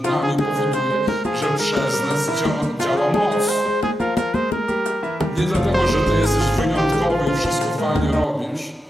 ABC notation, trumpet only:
X:1
M:4/4
L:1/8
Q:1/4=174
K:Fm
V:1 name="Trumpet"
F A A2 c2 B A | A B6 z | F A A2 c2 A B | B c B4 z2 |
z c3 A2 z G- | G F F F2 z3 |]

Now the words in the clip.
nami powoduje, że przez nas działa, działa moc. Nie dlatego, że Ty jesteś wyjątkowy i wszystko fajnie robisz,